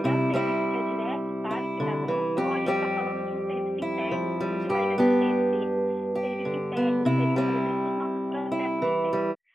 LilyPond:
\new Staff \with { instrumentName = "Steel-string acoustic guitar" } { \time 4/4 \key c \major \tempo 4 = 102 << { <g e'>8 <g c' e'>2 e'4. | g'8 <g c' g'>2 e'4 g8 | g'8 <b d' g'>2 g'4 b8 | e'8 <g c' e'>2 e'4 g8 | } \\ { c2. d8 e8 | f,2. f4 | g,2. d4 | c2. e4 | } >> }